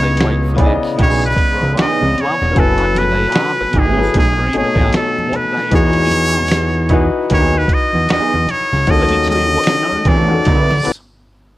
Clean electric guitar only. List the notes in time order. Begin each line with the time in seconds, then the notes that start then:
0.59 E3 B3 D#4 G#4
0.98 E3 B3 D#4 G#4
1.78 E3 B3 D#4 G#4
3.35 muted clean electric guitar stroke
3.75 A3 B3 E4 G#4
4.15 D#3 A3 C#4 G#4
6.90 F#3 B3 D#4 G#4
7.30 F#3 B3 D#4 G#4
8.10 F#3 B3 D#4 G#4
9.68 muted clean electric guitar stroke
10.06 A3 C#4 F#4 A4
10.46 F#3 C4 E4 B4